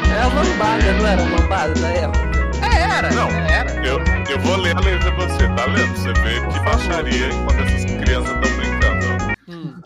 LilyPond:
<<
  \new Staff \with { instrumentName = "Clean electric guitar" } { \time 7/8 \key b \major \tempo 4 = 157 dis''16 gis'8 b'16 fis'16 ais'8 b'16 dis''16 b'16 dis''8 fis''16 cis''16 | gis'16 b'16 cis''16 b'8 ais'16 gis'8 ais'16 b'16 e''16 cis''16 ais'16 gis'16 | ais'16 gis'16 e''8 dis''16 cis''16 b'16 cis''16 dis''16 e''16 cis''16 fis'16 gis'16 ais'16 | ais'16 b'16 cis''16 b'8 ais'16 gis'8 ais'16 b'16 e''16 cis''16 ais'16 gis'16 |
ais'16 gis'16 e''8 dis''16 cis''16 b'16 cis''16 dis''16 e''16 cis''16 fis'16 gis'16 ais'16 | gis'16 b'16 cis''16 b'8 ais'16 gis'8 ais'16 b'16 dis''16 b'16 ais'16 gis'16 | ais'16 gis'16 e''8 dis''16 cis''16 b'16 cis''16 dis''16 e''16 dis''16 fis'16 gis'16 ais'16 | }
  \new Staff \with { instrumentName = "Clean electric guitar" } { \time 7/8 \key b \major << { r4 gis'8 dis'8 ais'8 dis'8 dis'16 fis'16 | <gis cis' e' gis'>8 e'8 ais'4 e'4. | b16 cis'16 e'8 ais'2~ ais'8 | e'8 ais'8 ais'4 gis'16 ais'4~ ais'16 |
e'8 gis'16 ais'16 ais'2~ ais'8 | dis'8 fis'8 gis'4 dis'16 fis'4~ fis'16 | dis'8 fis'8 gis'2~ gis'8 | } \\ { b,4 fis4. b,4 | e4. gis4. b,8 | e4. gis8 cis8 dis8 e8 | fis4. cis'4. cis8 |
fis4. cis'8 fis8 gis8 ais8 | b,4. fis4. b,8 | b,4. fis8 cis8 b,8 ais,8 | } >> }
  \new Staff \with { instrumentName = "Overdriven electric guitar" } { \time 7/8 \key b \major <b, fis b dis'>4 <b, fis b dis'>8 <fis b dis'>8 <b, fis b dis'>4 <b, fis b dis'>8 | r2. r8 | r2. r8 | r2. r8 |
r2. r8 | r2. r8 | r2. r8 | }
  \new Staff \with { instrumentName = "Fingered electric bass" } { \clef bass \time 7/8 \key b \major b,,8 r16 b,,8 r16 b,8. b,,8. dis,16 r16 | e,8 r16 e,8. e,8 r16 b,,8. cis,8 | e,8 r16 e,8. e,8 r16 b,,8. cis,8 | fis,8 r16 fis,8. fis,8 r16 cis,8. e,8 |
fis,8 r16 fis,8. fis,8 r16 cis,8. fis,8 | b,,8 r16 b,,8. b,,8 r16 fis,8. gis,,8 | b,,8 r16 b,,8. b,,8 r16 fis,8. gis,,8 | }
  \new DrumStaff \with { instrumentName = "Drums" } \drummode { \time 7/8 <hh bd>8 <hh bd>8 <hh sn>8 <hh sn>8 <hh bd>8 hh8 hh8 | <hh bd>8 <hh sn>8 <hh sn>8 hh8 <hh bd>8 <hh bd>8 <hh sn>8 | <hh bd>8 <hh sn>8 <hh sn>8 hh8 <hh bd>8 hh8 hh8 | <hh bd>8 hh8 <hh sn>8 hh8 <hh bd>8 <hh bd>8 hh8 |
<hh bd>8 hh8 <hh sn>8 hh8 <hh bd>8 hh8 hh8 | <hh bd>8 hh8 <hh sn>8 <hh sn>8 <hh bd>8 <hh bd>8 hh8 | <hh bd>8 hh8 <hh sn>8 <hh sn>8 <hh bd>8 <hh sn>8 hh8 | }
>>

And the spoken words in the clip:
É a lambada, Porque- não era a lambada da época? É, era, Não, era. Eu, mas- eu vou ler a letra pra você, tá lendo? Pra você ver Por que favor. baixaria enquanto essas crianças estão brincando, ó. Hum.